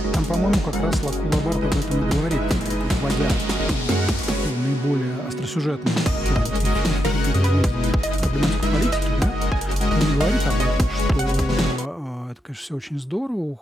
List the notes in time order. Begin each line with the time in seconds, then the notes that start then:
Already playing: C#3 A#3 G#4, riser
0.04 F#1 G#3 C#4 D#4 F#4 A#4 D#5
0.14 A#4, kick, snare, closed hi-hat
0.24 G#4, closed hi-hat
0.34 A#4, closed hi-hat
0.44 F#1 G#3 C#4 F#4 G#4 A#4 D#5
0.53 F#4, kick, snare, closed hi-hat
0.63 D#4
0.73 F#1 G#3 C#4 F#4 A#4 F#5, closed hi-hat
0.83 G#4
0.93 A#4, kick, snare, closed hi-hat
1.03 F#1 G#3 C#4 F#4 G#4 A#4 D#5, closed hi-hat
1.08 closed hi-hat
1.12 F#4, closed hi-hat
1.23 D#4
1.32 F#1 E3 G#3 D#4 E4 B4 D#5, kick, snare, closed hi-hat
1.42 G#4
1.52 B4, closed hi-hat
1.62 F#1 G#3 D#4 E4 G#4 B4 D#5
1.72 E4, kick, snare, closed hi-hat
1.82 D#4, closed hi-hat
1.91 B4, closed hi-hat
2.02 F#1 G#3 D#4 E4 G#4 B4 D#5
2.11 B4, kick, snare, closed hi-hat
2.21 G#4
2.31 F#1 G#3 D#4 E4 B4 E5, closed hi-hat
2.41 D#4
2.51 B4, kick, snare, closed hi-hat
2.61 F#1 G#3 D#4 E4 G#4 B4 D#5, closed hi-hat
2.66 closed hi-hat
2.70 B4, closed hi-hat
2.80 G#4
2.90 F#1 D#3 A#3 C#4 F#4 G#4 A#4 D#5, kick, snare, closed hi-hat
3.00 D#4
3.10 A#4, snare, closed hi-hat
3.20 F#1 G#3 C#4 F#4 G#4 A#4 D#5
3.30 A#4, kick, snare, closed hi-hat
3.40 G#4, closed hi-hat
3.49 F#4, snare, closed hi-hat
3.59 F#1 G#3 C#4 D#4 F#4 A#4 D#5
3.69 A#4, kick, snare, closed hi-hat
3.79 G#4
3.89 F#2 G#3 C#4 F#4 A#4 F#5, snare, closed hi-hat
3.99 G#4
4.09 F#4, kick, snare, closed hi-hat
4.19 F#1 G#3 C#4 D#4 F#4 B4 C#5, closed hi-hat
4.24 closed hi-hat
4.28 C#3 B3 F#4 C#5, snare, closed hi-hat
4.38 B4
5.86 snare
5.96 snare
6.06 F#1 G#3 C#4 F#4 A#4 D#5 D#6, kick, closed hi-hat, crash, impact
6.16 G#4
6.26 F#4, closed hi-hat
6.36 F#1 G#3 C#4 D#4 F#4 A#4 D#5 D#6, kick
6.45 A#4, closed hi-hat
6.55 G#4, closed hi-hat
6.60 closed hi-hat
6.65 A#4, closed hi-hat
6.75 F#1 G#3 C#4 F#4 G#4 A#4 D#5 D#6
6.85 F#4, snare, closed hi-hat
6.95 D#4
7.05 F#1 G#3 C#4 F#4 A#4 F#5 F#6, closed hi-hat
7.15 G#4
7.24 A#4, closed hi-hat
7.34 F#2 G#3 C#4 F#4 G#4 A#4 D#5 D#6, closed hi-hat
7.44 F#4 B4, closed hi-hat
7.54 D#4
7.64 F#1 G#3 B4, kick, closed hi-hat
7.74 G#4
7.84 B4, closed hi-hat
7.94 F#1 D#4 E4 G#4 B4 D#5 D#6, kick
8.03 E4 D#5, closed hi-hat
8.13 D#4, closed hi-hat
8.18 closed hi-hat
8.23 B4, kick, closed hi-hat
8.33 F#1 G#3 D#4 E4 G#4 B4 D#5 D#6
8.43 B4, snare, closed hi-hat
8.53 G#4
8.62 F#1 G#3 D#4 E4 B4 E5 E6, closed hi-hat
8.73 D#4, snare
8.82 B4, closed hi-hat
8.92 F#1 G#3 D#4 E4 G#4 B4 D#5 D#6, closed hi-hat
9.02 B4, closed hi-hat
9.12 G#4
9.22 F#1 G#3 C#4 F#4 A#4 F#5 D#6, kick, closed hi-hat
9.32 D#4
9.42 A#4, closed hi-hat
9.52 F#1 G#3 C#4 F#4 G#4 G#5 D#6, kick
9.61 A#4, closed hi-hat
9.71 G#4, closed hi-hat
9.76 closed hi-hat
9.81 F#4, closed hi-hat
9.91 F#1 G#3 C#4 D#4 F#4 A#4 D#5 D#6
10.01 A#4, snare, closed hi-hat
10.11 G#4
10.20 F#1 G#3 C#4 F#4 A#4 D#5 F#5 F#6, closed hi-hat
10.31 G#4
10.40 F#4, closed hi-hat
10.50 F#1 G#3 C#4 D#4 F#4 B4 C#5 C#6, closed hi-hat
10.60 C#5 D#5, closed hi-hat
10.70 B4
10.80 F#1 G#3 C#4 F#4 B4 C#5, kick, closed hi-hat
10.90 B4
10.99 G#4, closed hi-hat
11.09 F#1 G#3 C#4 F#4, kick
11.19 C#5 F#5, closed hi-hat
11.29 B4, closed hi-hat
11.34 closed hi-hat
11.39 C#5, kick, closed hi-hat
11.49 F#1 G#3 C#4 F#4 B4 C#5 C#6, snare
11.59 G#4, snare, closed hi-hat
11.69 F#4
11.78 B4, closed hi-hat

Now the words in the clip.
Там, по-моему, как раз Лаку Лабарт об этом и говорит, вот вводя э, такую наиболее остросюжетную в плане Хайдегероведения проблематику политики, да, он говорит об этом, что э, это, конечно, все очень здорово.